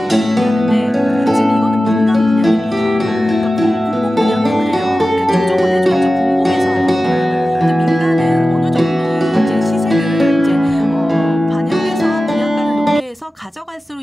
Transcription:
Already playing: D3
0.10 A2 A3 C#4 E4
0.37 B3
0.68 A3
0.94 C#4
1.26 A2 A4
1.86 A3 E4
2.14 C#4
2.44 A2 A3 E4
2.48 B3
2.72 G4
3.00 F#4
3.06 A3
3.29 E4
3.58 A2 E4
3.93 B3
4.17 A2 A4
4.45 G2 D4
4.73 F#4
4.79 F#2
5.00 A4
5.29 G4
5.33 F#3
5.58 F#4
5.86 F#4
5.91 C#3
6.45 G2 F#4
6.76 F#2
6.88 F#4
7.04 E2 B3
7.61 E3
7.88 E4
8.18 B2
8.76 E3 F#4
9.05 B3
9.21 F#4
9.33 A2 E3 A3 C#4
9.90 E3 E4
10.20 C#4
10.49 E2
10.80 A3
11.09 E3 A3
11.70 D2 F#4
11.91 F#4
12.00 D3 E4
12.28 D4
12.87 D4

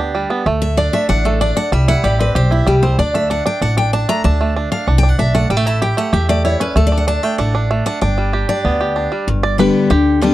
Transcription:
Already playing: D2 B3 G4
0.00 D4
0.15 G3
0.30 B3
0.46 D2 A3
0.62 E5
0.77 D4 D5
0.93 A3 E5
1.09 A1 D4 F#5
1.25 A3 A4
1.41 D4 D5
1.57 D4 F#5
1.72 C2 G3 E5
1.88 E4 F#5
2.04 A1 G4 D5
2.19 C4 B4
2.35 B1 G4 C5
2.51 E4
2.67 C2 G3 G4
2.83 C4 C5
2.98 D2 D4 D5
3.14 A3 E5
3.30 D4 F#5
3.46 D4 G5
3.61 A1 D4 F#5
3.77 D4 G5
3.93 D4 A5
4.09 A3 A#5
4.24 D2 D4 A5
4.41 A3
4.56 D4
4.72 D4 F5
4.87 C2 D4 F#5
4.98 G5
5.03 D4
5.09 F#5
5.19 B1 D4 E5
5.35 A3 F#5
5.50 A1 G3 G5
5.57 A3
5.66 E4 A5
5.82 G4 G5
5.97 A3 F#5
6.13 E2 G4 E5
6.29 A3 D5
6.45 E4 C#5
6.60 C#4 B4
6.75 D2 A3 A4
6.87 D5
6.92 D4
6.98 F#5
7.07 D4 A5
7.23 A3 G5
7.38 A1 D4 F#5
7.55 D4
7.71 A3
7.86 D4 F#5
8.01 G1 D4 G5
8.18 G3
8.33 G4
8.49 D4 D5
8.65 D2 B3
8.80 G4
8.96 D4
9.12 G3
9.28 G1 G2
9.43 D5
9.58 D3 G3 B3 G4 B4
9.90 D2 D3 G4
10.21 D3 G3 B3 D4 G4

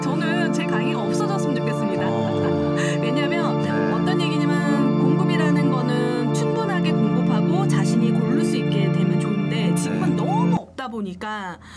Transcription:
Already playing: D3 F3 A3 F4 A4 D5 D6
9.42 D5 D6
10.47 D5

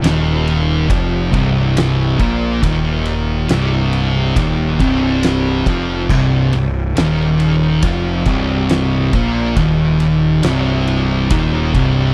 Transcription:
0.03 D#1 D#2 D#3, snare, ride
0.48 ride
0.89 F1 F2 F3, kick, ride
1.33 C1 C2 C3, kick, ride
1.77 snare, ride
2.19 A#1 A#2 A#3, kick, ride
2.63 D#1 D#2 D#3, kick, ride
3.05 ride
3.49 C1 C2 C3, snare, ride
3.93 ride
4.36 D#1 D#2 D#3, kick, ride
4.80 C1 C2 C3, kick, ride
5.23 snare, ride
5.66 F1 F2 F3, kick, ride
6.09 C1 C2 C3, kick, crash
6.53 C1 C2, ride
6.95 D#1 D#2 D#3, snare, ride
7.40 ride
7.82 F1 F2 F3, kick, ride
8.26 C1 C2 C3, kick, ride
8.69 snare, ride
9.13 A#1 A#2 A#3, kick, ride
9.56 D#1 D#2 D#3, kick, ride
10.00 ride
10.43 C1 C2 C3, snare, ride
10.87 ride
11.30 D#1 D#2 D#3, kick, ride
11.74 C1 C2 C3, kick, ride

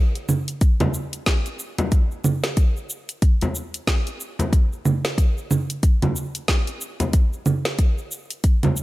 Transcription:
0.15 closed hi-hat, shaker
0.29 low conga, shaker
0.48 closed hi-hat, shaker
0.61 kick, closed hi-hat, shaker
0.80 closed hi-hat, low conga, frame drum, shaker
0.94 shaker
1.13 closed hi-hat, shaker
1.26 kick, snare, closed hi-hat, shaker
1.46 closed hi-hat, shaker
1.59 shaker
1.78 closed hi-hat, frame drum, shaker
1.92 kick, closed hi-hat, shaker
2.11 shaker
2.24 low conga, shaker
2.44 snare, closed hi-hat, shaker
2.57 kick, closed hi-hat, shaker
2.77 shaker
2.90 shaker
3.09 closed hi-hat, shaker
3.22 kick, closed hi-hat, shaker
3.41 closed hi-hat, frame drum, shaker
3.55 shaker
3.74 closed hi-hat, shaker
3.87 kick, snare, closed hi-hat, shaker
4.07 closed hi-hat, shaker
4.21 shaker
4.39 closed hi-hat, frame drum, shaker
4.53 kick, closed hi-hat, shaker
4.73 shaker
4.85 low conga, shaker
5.05 snare, closed hi-hat, shaker
5.18 kick, closed hi-hat, shaker
5.38 shaker
5.51 low conga, shaker
5.70 closed hi-hat, shaker
5.83 kick, closed hi-hat, shaker
6.02 closed hi-hat, low conga, frame drum, shaker
6.16 shaker
6.35 closed hi-hat, shaker
6.48 kick, snare, closed hi-hat, shaker
6.67 closed hi-hat, shaker
6.81 shaker
7.00 closed hi-hat, frame drum, shaker
7.13 kick, closed hi-hat, shaker
7.33 shaker
7.46 low conga, shaker
7.65 snare, closed hi-hat, shaker
7.79 kick, closed hi-hat, shaker
7.98 shaker
8.11 shaker
8.30 closed hi-hat, shaker
8.44 kick, closed hi-hat, shaker
8.63 closed hi-hat, low conga, frame drum, shaker
8.77 shaker

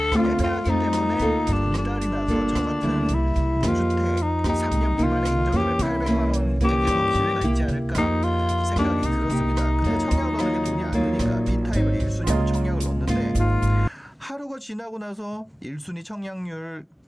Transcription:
Already playing: D2 D3 A4
0.12 A3 C4 F4, kick, cross-stick, closed hi-hat
0.16 F4
0.39 F2, kick, closed hi-hat
0.44 F4
0.65 F2 A3 C4 F4, closed hi-hat
0.70 D#4
0.93 cross-stick, closed hi-hat
1.19 D2 A#3 F4 A4, kick, closed hi-hat
1.47 G1 G3, kick, closed hi-hat
1.52 D4
1.74 cross-stick, closed hi-hat
1.78 D4
2.02 closed hi-hat
2.28 A#3 F4 A4, kick, closed hi-hat
2.55 D2 D3, kick, cross-stick, closed hi-hat
2.82 D2 G3 A#3 E4, closed hi-hat
3.09 C2, closed hi-hat
3.14 E4
3.36 C2, kick, closed hi-hat
3.63 F2 F3 A#3 D#4 G4, kick, cross-stick, closed hi-hat
3.68 F4
3.90 closed hi-hat
4.17 closed hi-hat
4.22 D#4
4.44 A#3 D#4 G4, kick, cross-stick, closed hi-hat
4.49 D#4
4.71 C2 C3, kick, closed hi-hat
4.98 C2 A#3 D#4 G4, closed hi-hat
5.03 F4
5.25 cross-stick, closed hi-hat
5.52 F2 E3 A#3 C#4, kick, closed hi-hat
5.57 G4
5.79 C2 C3 E4, kick, closed hi-hat
6.06 E3 A#3 C#4, cross-stick, closed hi-hat
6.34 closed hi-hat
6.61 E3 A#3 C#4 G4, kick, closed hi-hat
6.87 G2, kick, cross-stick, closed hi-hat
7.14 G2, closed hi-hat
7.41 C2 A#3 E4 G4, closed hi-hat
7.68 C2, kick, closed hi-hat
7.95 F2 F3 A#3 D#4 G4, kick, cross-stick, closed hi-hat
8.23 F4, closed hi-hat
8.49 closed hi-hat
8.76 A#3 D4 D#4 G4, kick, cross-stick, closed hi-hat
9.03 C2 C3 D#4, kick, closed hi-hat
9.30 C2 A#3 D#4 G4, closed hi-hat
9.57 cross-stick, closed hi-hat
9.84 F2 F#3 A#3 F4, kick, closed hi-hat
10.11 D#2 D#3, kick, closed hi-hat
10.39 F#3 A#3 F4, cross-stick, closed hi-hat
10.66 closed hi-hat
10.93 F#3 A#3 F4, kick, closed hi-hat
11.19 A#1 A#2, kick, cross-stick, closed hi-hat
11.46 A#1, closed hi-hat
11.73 G#1 F#3 C4 D#4, closed hi-hat
12.00 G#1, kick, closed hi-hat
12.24 C#2 G#3 F4 G#4, kick, cross-stick, closed hi-hat, shaker
12.28 C#3 A#3 F4 A#4 D#5
12.54 closed hi-hat, shaker
12.80 closed hi-hat, shaker
13.07 G#1 G#3 A#3 F4, kick, cross-stick, closed hi-hat, shaker
13.35 G#1 G#2, kick, closed hi-hat, shaker
13.40 F4
13.62 G#1, closed hi-hat, shaker

